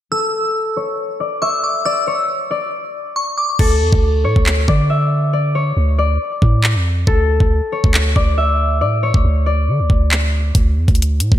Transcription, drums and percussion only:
3.59 kick, crash
3.93 kick
4.36 kick
4.46 clap
4.68 kick
6.42 kick
6.64 clap
7.07 kick
7.40 kick
7.84 kick
7.94 clap
8.16 kick
9.14 kick
9.90 kick
10.11 clap
10.55 kick, closed hi-hat
10.88 kick, closed hi-hat
10.95 closed hi-hat
11.02 closed hi-hat
11.20 closed hi-hat
11.32 kick

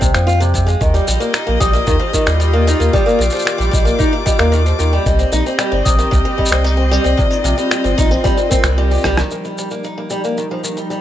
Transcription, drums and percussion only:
0.02 kick, shaker
0.15 finger snap, shaker
0.28 shaker
0.41 shaker
0.55 kick, shaker
0.68 shaker
0.81 kick, shaker
0.94 shaker
1.07 shaker
1.21 shaker
1.34 finger snap, shaker
1.61 kick, shaker
1.74 shaker
1.87 kick, shaker
2.14 kick, shaker
2.27 finger snap, shaker
2.41 shaker
2.68 shaker
2.81 shaker
2.94 kick, shaker
3.08 shaker
3.21 shaker
3.30 shaker
3.35 shaker
3.39 shaker
3.47 finger snap, shaker
3.61 shaker
3.74 kick, shaker
3.87 shaker
4.00 kick, shaker
4.27 kick, shaker
4.39 finger snap, shaker
4.53 shaker
4.66 shaker
4.79 shaker
5.06 kick, shaker
5.19 shaker
5.32 shaker
5.46 shaker
5.59 finger snap, shaker
5.86 kick, shaker
5.99 shaker
6.12 kick, shaker
6.39 kick
6.46 shaker
6.52 finger snap, shaker
6.66 shaker
6.93 shaker
7.05 shaker
7.19 kick, shaker
7.32 shaker
7.45 shaker
7.58 shaker
7.71 finger snap, shaker
7.85 shaker
7.98 kick, shaker
8.12 shaker
8.25 kick, shaker
8.38 shaker
8.51 kick, shaker
8.64 finger snap, shaker
8.91 shaker
8.94 shaker
8.97 shaker
9.01 cross-stick, shaker
9.05 kick, shaker
9.11 shaker
9.14 cross-stick, shaker
9.18 shaker
9.31 shaker
9.45 shaker
9.58 shaker
9.71 shaker
9.84 shaker
10.10 shaker
10.24 shaker
10.37 shaker
10.64 shaker
10.77 shaker
10.91 shaker

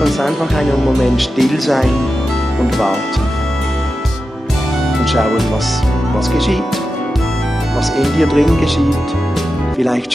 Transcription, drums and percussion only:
0.05 snare, ride
0.27 ride
0.50 kick, ride
0.95 ride
1.39 snare, ride
1.61 ride
1.82 kick, ride
2.27 ride
2.72 snare, ride
2.94 ride
3.16 kick, ride
3.61 ride
4.05 kick, crash
4.50 kick, crash
4.95 closed hi-hat
5.39 snare, closed hi-hat
5.83 kick, closed hi-hat
6.27 closed hi-hat
6.72 snare, closed hi-hat
7.16 kick, closed hi-hat
7.60 closed hi-hat
8.04 snare, closed hi-hat
8.48 kick, closed hi-hat
8.92 closed hi-hat
9.36 snare, closed hi-hat

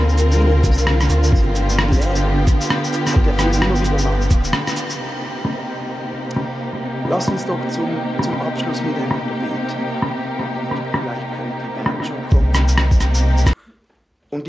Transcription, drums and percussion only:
0.09 shaker
0.18 cabasa
0.32 shaker
0.64 kick, cabasa
0.78 shaker
0.87 cross-stick
1.01 cross-stick, shaker
1.10 cabasa
1.23 shaker
1.32 kick
1.55 cabasa
1.69 shaker
1.79 cross-stick
1.92 kick, shaker
2.02 cabasa
2.15 shaker
2.47 kick, cabasa
2.61 shaker
2.70 cross-stick
2.84 shaker
2.93 cabasa
3.07 cross-stick, shaker
3.16 kick
3.39 cross-stick, cabasa
3.53 shaker
3.62 cross-stick
3.75 shaker
3.85 cabasa
3.98 shaker
4.21 shaker
4.30 kick, cabasa
4.44 shaker
4.53 cross-stick
4.67 cross-stick, shaker
4.76 cabasa
4.90 shaker
5.22 cabasa
5.36 shaker
5.45 cross-stick
5.59 shaker
5.68 cabasa
5.82 shaker
6.14 cabasa
6.27 shaker
6.36 cross-stick
6.50 shaker
6.59 cabasa
6.73 cross-stick, shaker
7.05 cross-stick, cabasa
7.19 shaker
7.28 cross-stick
7.41 shaker
7.51 cabasa
7.64 shaker
7.96 cabasa
8.10 shaker
8.19 cross-stick
8.33 cross-stick, shaker
8.42 cabasa
8.56 shaker
8.88 cabasa
9.02 shaker
9.11 cross-stick
9.25 shaker
9.34 cabasa
9.48 shaker
9.80 cabasa
9.93 shaker
10.02 cross-stick
10.16 shaker
10.25 cabasa
10.39 cross-stick, shaker
10.71 cross-stick, cabasa
10.85 shaker
10.94 cross-stick
11.08 shaker
11.17 cabasa
11.31 shaker
11.63 cabasa
11.77 shaker
11.86 cross-stick
12.00 cross-stick, shaker
12.09 cabasa
12.23 shaker
12.32 kick
12.55 cross-stick, cabasa
12.68 shaker
12.78 cross-stick
12.91 kick, shaker
13.01 cross-stick, cabasa
13.14 shaker
13.37 shaker
13.46 kick, cross-stick, cabasa

